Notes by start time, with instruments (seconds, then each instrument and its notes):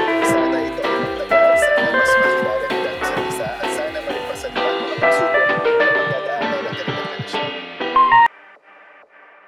Already playing: upright bass A2
0.08 electric slide guitar E4
0.21 upright piano G3 A#3 C4 E4 G4, electric slide guitar E4, snare
0.37 hollow-body jazz guitar C3 G3 A#3 E4 G4, upright bass C3, ride
0.83 upright bass G2, hollow-body jazz guitar C3 G3 A#3 E4 G4, upright piano G3 A#3 C4 E4 G4, hi-hat pedal, ride
1.15 ride
1.30 upright bass E2, hollow-body jazz guitar C3 G3 A#3 E4 G4, electric slide guitar E5, ride
1.62 electric slide guitar D5
1.77 upright bass C2, hollow-body jazz guitar C3 G3 A#3 E4 G4, hi-hat pedal, ride
1.94 electric slide guitar C5
2.08 electric slide guitar C5, ride
2.23 upright bass D2, hollow-body jazz guitar D3 A3 C4 F#4 A4, ride
2.70 upright bass B1, hollow-body jazz guitar D3 A3 C4 F#4 A4, hi-hat pedal, ride
3.01 upright piano F#3 A3 C4 D4 F#4
3.16 upright bass C2, hollow-body jazz guitar D3 A3 C4 F#4 A4, ride
3.48 muted upright bass stroke
3.63 upright bass A1, hollow-body jazz guitar D3 A3 C4 F#4 A4, hi-hat pedal, ride
3.94 ride
4.09 upright bass G1, hollow-body jazz guitar D3 F3 B3 D4 G4, ride
4.55 upright bass A1, hollow-body jazz guitar D3 F3 B3 D4 G4, upright piano G3 B3 D4 F4 G4, hi-hat pedal, ride
4.87 ride
5.02 upright bass B1, hollow-body jazz guitar D3 F3 B3 D4 G4, upright piano G3 B3 D4 F4 G4, electric slide guitar E5
5.34 electric slide guitar D5
5.48 upright bass C2, hollow-body jazz guitar D3 F3 B3 D4 G4, hi-hat pedal, high tom
5.64 electric slide guitar A#4, snare
5.80 electric slide guitar D5, snare
5.95 upright bass D2, hollow-body jazz guitar D3 G3 D4 G4 A4, kick, crash
6.41 upright bass A2, hollow-body jazz guitar D3 G3 D4 G4 A4, upright piano G3 A3 D4 G4 A4, hi-hat pedal, ride
6.72 ride
6.87 upright bass G2, hollow-body jazz guitar D3 G3 D4 G4 A4, ride
7.33 upright bass F2, hollow-body jazz guitar D3 G3 D4 G4 A4, hi-hat pedal, ride
7.80 upright bass E2, hollow-body jazz guitar E3 B3 E4 G4, ride
7.96 electric slide guitar C6
8.12 electric slide guitar A#5